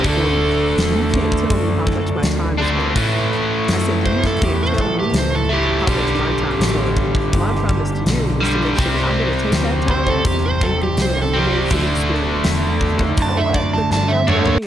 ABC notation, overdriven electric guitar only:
X:1
M:4/4
L:1/8
Q:1/4=82
K:D
V:1 name="Overdriven electric guitar" clef=bass
[D,A,D]6- [D,A,D] [D,A,D] | [A,,E,A,]6- [A,,E,A,] [A,,E,A,] | [G,,D,G,]6- [G,,D,G,] [G,,D,G,] | [=C,G,=C]6- [C,G,C] [C,G,C] |
[D,A,D]6- [D,A,D] [D,A,D] |]